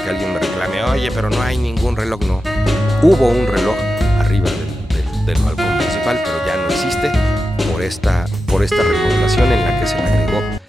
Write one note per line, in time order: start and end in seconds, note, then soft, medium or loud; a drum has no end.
0.00 0.45 D#4 medium
0.19 snare soft
0.19 closed hi-hat soft
0.42 0.89 C#4 medium
0.42 snare loud
0.42 closed hi-hat medium
0.64 0.85 G#2 medium
0.64 closed hi-hat medium
0.87 1.07 G#2 medium
0.87 1.10 B3 medium
0.87 kick medium
0.87 closed hi-hat medium
1.09 1.40 G#1 medium
1.09 snare soft
1.09 closed hi-hat medium
1.31 snare medium
1.31 closed hi-hat medium
1.43 1.63 C#2 medium
1.55 closed hi-hat medium
1.77 1.87 F#1 medium
1.77 kick medium
1.77 closed hi-hat medium
1.88 2.08 G#2 medium
1.99 closed hi-hat medium
2.22 2.32 G#1 medium
2.22 kick medium
2.22 closed hi-hat medium
2.44 2.54 G#1 medium
2.44 2.69 D#4 medium
2.44 snare soft
2.44 closed hi-hat soft
2.56 2.75 G#1 medium
2.66 3.06 C#4 medium
2.66 snare loud
2.66 closed hi-hat medium
2.78 3.57 G#1 medium
2.89 closed hi-hat medium
3.05 3.13 A#3 medium
3.11 3.58 B3 medium
3.11 closed hi-hat medium
3.34 closed hi-hat soft
3.56 4.02 D#4 medium
3.56 snare loud
3.56 closed hi-hat medium
3.78 3.89 G#1 medium
3.78 closed hi-hat medium
4.01 4.36 G#1 medium
4.01 4.23 F4 medium
4.01 kick medium
4.01 closed hi-hat medium
4.23 closed hi-hat medium
4.35 4.45 F2 medium
4.45 snare loud
4.45 closed hi-hat medium
4.57 4.67 G#1 medium
4.68 closed hi-hat medium
4.80 4.99 F2 medium
4.90 kick medium
4.90 snare soft
4.90 closed hi-hat medium
5.13 5.33 G#1 medium
5.13 closed hi-hat medium
5.35 5.45 G#1 medium
5.35 kick medium
5.35 closed hi-hat medium
5.35 shaker soft
5.58 5.67 G#1 medium
5.58 5.81 F4 loud
5.58 snare soft
5.58 closed hi-hat medium
5.68 5.91 C#2 medium
5.80 6.26 D#4 medium
5.80 snare medium
5.80 closed hi-hat medium
5.91 6.11 F2 loud
6.03 closed hi-hat medium
6.24 6.71 C#4 medium
6.24 closed hi-hat medium
6.47 closed hi-hat medium
6.47 shaker soft
6.69 7.17 F4 medium
6.69 snare loud
6.69 closed hi-hat medium
6.91 7.12 G#2 medium
6.91 closed hi-hat soft
6.91 shaker soft
7.14 7.34 G#2 medium
7.14 7.37 D#4 medium
7.14 kick loud
7.14 closed hi-hat medium
7.14 shaker soft
7.36 7.67 G#1 medium
7.36 closed hi-hat medium
7.59 snare loud
7.59 closed hi-hat medium
7.71 7.90 D#2 medium
7.81 closed hi-hat medium
8.04 8.14 G#1 medium
8.04 kick medium
8.04 closed hi-hat medium
8.15 8.35 G#2 medium
8.26 closed hi-hat medium
8.48 8.59 G#1 medium
8.48 kick medium
8.48 snare soft
8.48 shaker medium
8.71 8.81 G#1 medium
8.71 8.94 G#4 loud
8.79 9.02 D#2 medium
8.79 snare medium
8.93 9.36 F#4 medium
8.93 snare soft
8.93 shaker soft
9.05 9.85 G#1 medium
9.05 snare medium
9.17 shaker soft
9.37 9.84 F4 loud
9.37 kick loud
9.37 high tom medium
9.53 high tom medium
9.68 high tom medium
9.82 10.27 D#4 medium
9.98 mid tom medium
10.06 10.16 G#1 medium
10.06 shaker soft
10.13 mid tom medium
10.27 10.58 G#1 medium
10.27 10.49 G#4 medium
10.27 mid tom medium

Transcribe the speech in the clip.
que alguien me reclame, oye, pero no hay ningún reloj, no Hubo un reloj arriba del, balcón principal, pero ya no existe por esta, por esta remodelación en la que se le agregó